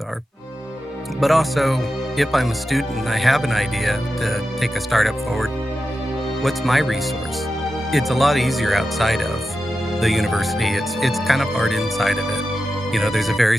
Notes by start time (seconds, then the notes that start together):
0.38 C2 C3 G3 D#4 G4 C5
0.78 A#4
1.20 C5
1.59 G3 D#5
2.36 F5
2.72 B1 B2 G3 D4 B4 D5 G5
3.10 C4
3.48 D4
3.87 F3 B4 D5
4.27 G3
4.64 D4
5.02 C2 C3 C4 D#4 G4 C5
5.39 D#5
5.77 D5
6.15 G3 C5 D#5
6.93 F5
7.27 D#2 G3 D#4 G4 A#4 G5
7.66 A#4
8.01 C5
8.38 G4 A#4 C5 D#5
9.50 F1 F2 G#3 F4 G#4 C5 F5
10.27 G5
10.63 F#1 F#2 A3 D#4 B4 D5 A5
11.39 C6
11.76 G1 G2 B3 D4 D6
12.55 C6
12.91 F1 F2 D4 D5 B5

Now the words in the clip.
are. But also if i'm a student and i have an idea to take a startup forward what's my resource? It's a lot easier outside of the university. It's it's kind of hard inside of it. You know, there's a very